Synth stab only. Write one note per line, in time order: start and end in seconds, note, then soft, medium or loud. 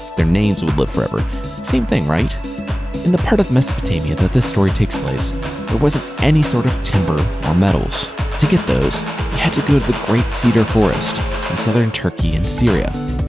0.44 0.91 G#3 medium
0.44 0.91 C#4 medium
0.44 0.91 B4 medium
0.94 1.16 G#3 medium
0.94 1.16 C#4 medium
0.94 1.16 B4 loud
1.19 1.31 G#3 medium
1.19 1.31 C#4 medium
1.19 1.31 B4 loud
1.33 2.41 G#3 medium
1.33 2.41 C#4 medium
1.33 2.41 B4 loud
2.44 2.91 G#3 medium
2.44 2.91 C#4 medium
2.44 2.91 B4 medium
2.94 3.55 G#3 medium
2.94 3.55 C#4 medium
2.94 3.55 B4 loud
3.58 3.79 G#3 medium
3.58 3.79 C#4 medium
3.58 3.79 C#5 medium
3.83 4.18 G#3 medium
3.83 4.18 C#4 medium
3.83 4.18 B4 loud
4.44 4.91 E3 medium
4.44 4.91 C#4 medium
4.44 4.91 B4 medium
4.94 5.16 E3 medium
4.94 5.16 C#4 medium
4.94 5.16 B4 loud
5.19 5.31 E3 loud
5.19 5.31 C#4 medium
5.19 5.31 B4 loud
5.33 6.41 E3 medium
5.33 6.41 C#4 medium
5.33 6.41 B4 loud
6.44 6.91 E3 medium
6.44 6.91 C#4 medium
6.44 6.91 B4 medium
6.94 7.92 E3 medium
6.94 7.93 C#4 medium
6.94 7.93 B4 loud
8.44 8.91 E3 medium
8.44 8.91 A3 medium
8.44 8.91 G#4 medium
8.94 9.16 E3 loud
8.94 9.16 A3 medium
8.94 9.16 G#4 loud
9.19 9.31 E3 loud
9.19 9.31 A3 medium
9.19 9.31 G#4 loud
9.33 10.41 E3 medium
9.33 10.41 A3 medium
9.33 10.41 G#4 loud
10.44 10.91 E3 medium
10.44 10.91 A3 medium
10.44 10.91 G#4 medium
10.94 11.55 E3 medium
10.94 11.55 A3 medium
10.94 11.55 G#4 loud
11.58 11.69 E3 medium
11.58 11.69 A3 medium
11.58 11.69 A4 medium
12.44 12.91 D3 medium
12.44 12.91 B3 medium
12.44 12.91 A4 medium
12.94 13.16 D3 loud
12.94 13.16 B3 medium
12.94 13.16 A4 loud
13.19 13.27 D3 medium
13.19 13.27 B3 medium
13.19 13.27 A4 loud